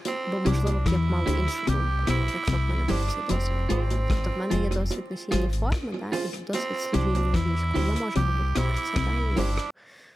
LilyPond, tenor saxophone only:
\new Staff \with { instrumentName = "Tenor saxophone" } { \time 4/4 \key c \major \tempo 4 = 74 c'8 d'8 e'4 g'8 e'4 d'8 | c'8 c'4. r2 | c'8 d'8 e'4 g'8 e'4 d'8 | }